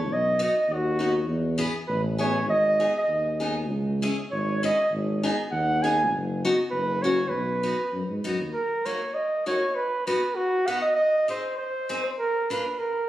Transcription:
0.00 0.10 E2 loud
0.00 0.14 C#5 medium
0.09 0.48 B1 medium
0.13 0.43 D#5 loud
0.39 0.53 B3 medium
0.39 0.53 D#4 soft
0.39 0.53 F#4 medium
0.43 0.74 D#5 medium
0.68 1.30 D#2 medium
0.73 1.31 F#4 medium
0.99 1.12 B3 medium
0.99 1.12 D#4 medium
0.99 1.12 F#4 medium
1.28 1.67 E2 medium
1.58 1.72 B3 medium
1.58 1.72 E4 medium
1.58 1.72 G#4 medium
1.87 2.48 A1 loud
1.87 2.02 B4 medium
2.18 2.32 B3 medium
2.18 2.33 E4 medium
2.18 2.32 G#4 medium
2.18 2.47 C#5 medium
2.47 2.87 G#1 medium
2.47 2.92 D#5 loud
2.80 2.93 B3 medium
2.80 2.93 D#4 soft
2.80 2.93 G#4 medium
2.98 3.40 D#5 medium
3.08 3.71 D#2 medium
3.40 3.54 B3 soft
3.40 3.54 D#4 medium
3.40 3.54 G#4 medium
3.69 4.09 C#2 medium
4.02 4.16 C#4 medium
4.02 4.15 E4 medium
4.02 4.16 G#4 medium
4.31 4.71 G#1 medium
4.31 4.61 C#5 medium
4.63 4.76 C#4 medium
4.63 4.76 E4 medium
4.63 4.76 G#4 medium
4.63 4.91 D#5 medium
4.91 5.30 G#1 medium
5.23 5.36 B3 medium
5.23 5.36 D#4 medium
5.23 5.36 G#4 medium
5.51 6.14 D#2 medium
5.51 5.84 F#5 medium
5.82 5.96 B3 medium
5.82 5.97 D#4 medium
5.82 5.96 G#4 medium
5.82 6.11 G#5 loud
6.12 6.51 F#1 loud
6.45 6.57 B3 medium
6.45 6.57 D#4 medium
6.45 6.57 F#4 medium
6.71 7.34 F#1 loud
6.71 7.04 B4 loud
7.02 7.16 A#3 medium
7.02 7.16 C#4 soft
7.02 7.16 F#4 medium
7.02 7.30 C#5 loud
7.29 7.72 B1 medium
7.29 8.24 B4 loud
7.63 7.77 B3 medium
7.63 7.76 D#4 medium
7.63 7.76 F#4 medium
7.93 8.03 F#2 medium
8.09 8.24 G#2 medium
8.24 8.38 F#2 medium
8.24 8.38 B3 medium
8.24 8.38 D#4 medium
8.24 8.38 F#4 medium
8.40 8.53 D#2 medium
8.53 8.87 A#4 medium
8.85 8.99 A#3 soft
8.85 8.99 D#4 soft
8.85 8.99 F#4 medium
8.85 9.16 C#5 medium
9.14 9.46 D#5 medium
9.46 9.60 A#3 medium
9.46 9.60 D#4 soft
9.46 9.60 F#4 medium
9.46 9.76 C#5 medium
9.75 10.06 B4 medium
10.06 10.20 B3 medium
10.06 10.20 D#4 medium
10.06 10.20 F#4 medium
10.06 10.37 B4 medium
10.35 10.68 F#4 medium
10.67 10.81 B3 medium
10.67 10.81 D#4 medium
10.67 10.81 F#4 medium
10.67 10.81 F#5 loud
10.82 10.95 D#5 medium
10.95 11.25 D#5 loud
11.28 11.41 C4 medium
11.28 11.41 D#4 medium
11.28 11.41 G#4 medium
11.28 11.56 C5 medium
11.58 12.00 C5 medium
11.89 12.02 C4 medium
11.89 12.02 D#4 soft
11.89 12.02 G#4 medium
12.03 12.10 C5 medium
12.18 12.52 A#4 medium
12.50 12.63 A#3 medium
12.50 12.63 D4 medium
12.50 12.63 F4 medium
12.50 12.80 B4 medium
12.79 13.09 A#4 medium

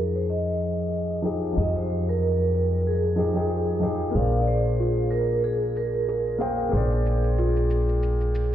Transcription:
0.00 1.54 F2 medium
0.00 1.22 F3 medium
0.00 1.23 D#4 medium
0.00 1.25 G4 medium
0.00 1.25 G#4 medium
0.14 0.29 C5 medium
0.14 shaker soft
0.29 1.22 D#5 medium
0.29 shaker soft
0.46 shaker soft
0.60 shaker medium
0.79 shaker soft
0.93 shaker soft
1.11 shaker soft
1.22 1.51 F3 medium
1.22 1.53 D#4 medium
1.22 1.53 G4 medium
1.22 1.54 G#4 medium
1.22 shaker medium
1.44 shaker soft
1.53 3.13 F3 medium
1.53 3.14 D#4 medium
1.57 4.12 F2 medium
1.57 3.16 G4 medium
1.57 3.17 G#4 medium
1.57 1.76 D#5 loud
1.57 shaker soft
1.76 2.09 C5 medium
1.76 shaker soft
1.90 shaker medium
2.08 2.80 A#4 medium
2.08 shaker soft
2.22 shaker soft
2.40 shaker soft
2.54 shaker medium
2.72 shaker soft
2.81 2.87 A#4 medium
2.86 3.79 G#4 medium
2.86 shaker soft
3.04 shaker soft
3.16 3.31 F3 medium
3.16 3.31 D#4 medium
3.16 3.32 G4 medium
3.16 3.32 G#4 medium
3.16 shaker medium
3.34 3.78 F3 medium
3.34 3.79 D#4 medium
3.34 3.80 G#4 medium
3.34 3.79 G5 medium
3.34 shaker soft
3.50 shaker soft
3.68 shaker soft
3.80 4.10 F3 medium
3.80 4.11 D#4 medium
3.80 4.11 G4 medium
3.80 4.12 G#4 medium
3.80 shaker medium
4.01 shaker soft
4.11 6.70 A#1 medium
4.11 6.35 A#3 medium
4.11 6.37 G#4 medium
4.15 4.44 G#4 medium
4.15 6.38 C5 medium
4.15 6.39 D5 medium
4.15 4.42 F5 loud
4.15 shaker soft
4.33 shaker soft
4.42 4.48 D5 medium
4.47 5.14 C5 medium
4.47 shaker medium
4.65 shaker soft
4.80 5.09 F4 medium
4.80 shaker soft
4.98 shaker soft
5.11 5.44 A#4 medium
5.11 shaker medium
5.30 shaker soft
5.44 5.77 G#4 medium
5.44 shaker soft
5.62 shaker soft
5.76 6.37 A#4 medium
5.76 shaker medium
5.94 shaker soft
6.09 6.38 G#4 medium
6.09 shaker soft
6.27 shaker soft
6.38 6.68 A#3 medium
6.38 6.69 G#4 medium
6.38 6.70 C5 medium
6.38 6.70 F5 medium
6.38 6.70 G5 medium
6.38 shaker medium
6.59 shaker soft
6.69 8.55 A#3 medium
6.69 8.55 G#4 medium
6.73 8.55 A#1 medium
6.73 7.02 G#4 medium
6.73 8.55 C5 medium
6.73 8.55 D5 medium
6.73 shaker soft
6.92 shaker soft
7.06 shaker medium
7.24 shaker soft
7.38 7.68 F4 medium
7.38 shaker soft
7.56 shaker soft
7.70 shaker medium
7.89 shaker soft
8.03 shaker soft
8.21 shaker soft
8.35 shaker medium

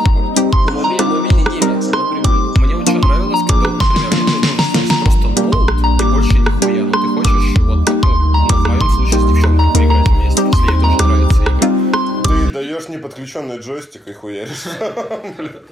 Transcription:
0.00 2.52 G3 medium
0.00 2.52 D#4 medium
0.06 2.53 C4 medium
0.06 kick loud
0.36 0.49 G3 medium
0.36 0.49 C4 medium
0.36 0.49 D#4 medium
0.36 0.49 G4 medium
0.36 closed hi-hat medium
0.53 0.63 C6 medium
0.53 kick medium
0.68 cross-stick medium
0.84 0.94 A#5 medium
0.99 1.12 G3 medium
0.99 1.12 C4 medium
0.99 1.12 D#4 medium
0.99 1.12 F4 medium
0.99 1.10 D6 medium
0.99 cross-stick medium
0.99 closed hi-hat medium
1.30 kick medium
1.46 cross-stick medium
1.61 1.74 G3 medium
1.61 1.74 C4 medium
1.61 1.74 D#4 medium
1.61 1.74 A#4 loud
1.61 closed hi-hat medium
1.93 2.04 C6 medium
1.93 cross-stick medium
2.24 2.37 G3 medium
2.24 2.37 C4 medium
2.24 2.37 D#4 medium
2.24 2.37 G4 medium
2.24 2.35 D6 medium
2.24 kick medium
2.24 closed hi-hat medium
2.55 5.03 F3 medium
2.55 10.02 A#3 medium
2.55 7.52 D4 medium
2.55 kick medium
2.86 2.99 F3 medium
2.86 2.99 A#3 medium
2.86 2.99 D4 medium
2.86 3.00 F4 medium
2.86 closed hi-hat medium
3.03 3.13 C6 medium
3.03 kick medium
3.34 3.44 A#5 medium
3.49 3.62 F3 medium
3.49 3.62 A#3 medium
3.49 3.62 D4 medium
3.49 3.62 G#4 medium
3.49 3.60 D6 medium
3.49 kick medium
3.49 closed hi-hat medium
3.65 cross-stick medium
3.80 4.25 C6 loud
3.80 kick medium
3.80 snare soft
3.96 snare medium
4.11 4.24 F3 medium
4.11 4.24 A#3 medium
4.11 4.24 D4 medium
4.11 4.25 F4 medium
4.11 snare medium
4.11 closed hi-hat medium
4.27 snare medium
4.43 snare medium
4.59 4.69 A#5 medium
4.59 snare medium
4.74 4.87 F3 medium
4.74 4.87 A#3 medium
4.74 4.87 D4 medium
4.74 4.87 F4 medium
4.74 snare medium
4.74 closed hi-hat medium
4.90 5.00 A#5 medium
4.90 snare medium
5.06 5.32 G1 loud
5.06 12.50 G3 medium
5.06 kick loud
5.36 5.49 G3 medium
5.36 5.49 A#3 medium
5.36 5.49 D4 medium
5.36 5.50 G4 medium
5.36 closed hi-hat medium
5.52 6.01 A#1 medium
5.52 5.63 C6 medium
5.52 kick medium
5.68 cross-stick medium
5.84 5.94 A#5 medium
5.99 6.26 G#1 loud
5.99 6.12 G3 medium
5.99 6.12 A#3 medium
5.99 6.12 D4 medium
5.99 6.12 G4 medium
5.99 6.10 D6 medium
5.99 cross-stick medium
5.99 closed hi-hat medium
6.30 6.57 G1 loud
6.30 kick medium
6.46 cross-stick medium
6.62 6.74 G3 medium
6.62 6.74 A#3 medium
6.62 6.75 D4 medium
6.62 6.75 G4 loud
6.62 closed hi-hat medium
6.93 7.04 C6 medium
6.93 cross-stick medium
7.24 7.51 G1 medium
7.24 7.37 G3 medium
7.24 7.37 A#3 medium
7.24 7.37 D4 medium
7.24 7.37 G4 medium
7.24 7.35 D6 medium
7.24 kick loud
7.24 closed hi-hat medium
7.55 7.83 D#2 loud
7.55 12.50 D#4 medium
7.55 kick medium
7.87 7.99 G3 medium
7.87 7.99 A#3 medium
7.87 7.99 D#4 medium
7.87 8.00 G4 medium
7.87 cross-stick medium
7.87 closed hi-hat medium
8.03 8.43 D2 medium
8.03 8.13 C6 medium
8.03 kick medium
8.34 8.44 A#5 medium
8.49 8.76 D#2 loud
8.49 8.62 G3 medium
8.49 8.62 A#3 medium
8.49 8.62 D#4 medium
8.49 8.62 G4 medium
8.49 8.60 D6 medium
8.49 kick medium
8.49 closed hi-hat medium
8.65 cross-stick medium
8.81 9.29 A#1 loud
8.81 9.25 C6 loud
8.81 kick medium
9.12 9.24 G3 medium
9.12 9.24 A#3 medium
9.12 9.25 D#4 medium
9.12 9.25 G4 medium
9.12 closed hi-hat medium
9.28 9.68 D#2 medium
9.44 cross-stick medium
9.59 9.69 A#5 medium
9.74 10.01 D2 loud
9.74 9.87 G3 medium
9.74 9.87 A#3 medium
9.74 9.87 D#4 medium
9.74 9.87 A#4 medium
9.74 closed hi-hat medium
9.90 10.00 A#5 medium
10.06 10.33 C2 loud
10.06 12.50 C4 medium
10.06 kick loud
10.37 10.49 G3 medium
10.37 10.50 C4 medium
10.37 10.50 D#4 medium
10.37 10.50 G4 medium
10.37 closed hi-hat medium
10.53 10.93 D#2 medium
10.53 10.63 C6 medium
10.53 kick medium
10.68 cross-stick medium
10.84 10.94 A#5 medium
10.99 11.26 D2 medium
10.99 11.12 G3 medium
10.99 11.12 C4 medium
10.99 11.12 D#4 medium
10.99 11.12 G4 medium
10.99 11.10 D6 medium
10.99 cross-stick medium
10.99 closed hi-hat medium
11.30 11.57 C2 loud
11.30 kick medium
11.46 cross-stick medium
11.61 11.74 G3 medium
11.61 11.74 C4 medium
11.61 11.75 D#4 medium
11.61 11.75 F4 loud
11.61 closed hi-hat medium
11.93 12.04 C6 medium
11.93 cross-stick medium
12.24 12.50 C2 loud
12.24 12.37 G3 medium
12.24 12.37 C4 medium
12.24 12.37 D#4 medium
12.24 12.37 G4 medium
12.24 12.35 D6 medium
12.24 kick loud
12.24 closed hi-hat medium

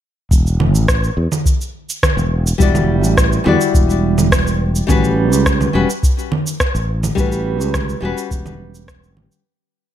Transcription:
0.31 0.74 E1 medium
0.31 kick medium
0.31 shaker medium
0.47 shaker soft
0.60 low conga medium
0.74 1.09 A1 medium
0.74 shaker medium
0.88 kick loud
0.88 cross-stick medium
0.88 shaker soft
1.04 shaker soft
1.17 1.26 E2 medium
1.32 low conga medium
1.32 shaker medium
1.46 kick medium
1.46 shaker medium
1.61 shaker soft
1.90 shaker medium
2.03 kick loud
2.03 cross-stick loud
2.03 low conga medium
2.03 shaker medium
2.17 2.52 E1 loud
2.17 shaker soft
2.47 shaker medium
2.58 3.03 E1 medium
2.58 3.41 G3 medium
2.58 3.42 E4 medium
2.58 3.43 F#4 medium
2.58 kick medium
2.58 shaker medium
2.62 3.43 D5 medium
2.75 low conga medium
2.75 shaker soft
3.03 3.38 A1 medium
3.03 shaker medium
3.17 kick loud
3.17 cross-stick medium
3.17 shaker soft
3.33 shaker soft
3.44 3.55 E2 medium
3.44 4.84 G3 medium
3.44 4.85 E4 medium
3.44 4.86 F#4 medium
3.44 low conga medium
3.48 4.86 D5 medium
3.61 shaker medium
3.74 4.81 E1 medium
3.74 kick loud
3.74 shaker medium
3.90 shaker soft
4.18 low conga medium
4.18 shaker medium
4.32 kick loud
4.32 cross-stick loud
4.32 shaker medium
4.47 shaker soft
4.76 shaker medium
4.87 5.32 A1 medium
4.87 5.70 G3 medium
4.87 5.71 C#4 medium
4.87 5.71 F#4 medium
4.87 5.72 B4 medium
4.87 kick loud
4.87 low conga medium
4.87 shaker medium
5.04 shaker soft
5.32 5.66 C#2 loud
5.32 shaker medium
5.46 kick loud
5.46 cross-stick medium
5.46 shaker soft
5.61 low conga medium
5.61 shaker soft
5.73 5.84 E1 medium
5.73 5.87 G3 medium
5.73 5.87 C#4 medium
5.73 5.88 F#4 medium
5.73 5.88 B4 medium
5.90 shaker medium
6.03 kick loud
6.03 shaker medium
6.19 shaker soft
6.32 low conga medium
6.47 shaker medium
6.60 kick loud
6.60 cross-stick loud
6.60 shaker medium
6.75 7.09 A1 loud
6.75 shaker soft
7.03 low conga medium
7.03 shaker medium
7.15 7.60 A1 loud
7.15 7.98 G3 medium
7.15 7.99 C#4 medium
7.15 8.00 F#4 medium
7.15 kick loud
7.15 shaker medium
7.19 8.01 B4 medium
7.32 shaker soft
7.60 7.95 C#2 medium
7.60 shaker medium
7.74 kick loud
7.74 cross-stick medium
7.74 low conga medium
7.74 shaker medium
7.89 shaker soft
8.01 8.12 E1 medium
8.01 9.41 G3 medium
8.01 9.42 C#4 medium
8.01 9.42 F#4 medium
8.05 9.43 B4 medium
8.18 shaker medium
8.31 9.17 E1 medium
8.31 kick loud
8.31 shaker medium
8.46 low conga medium
8.46 shaker soft
8.75 shaker medium
8.88 kick loud
8.88 cross-stick loud
8.88 shaker medium
9.04 shaker soft
9.17 9.26 A1 medium
9.17 low conga medium
9.32 shaker medium

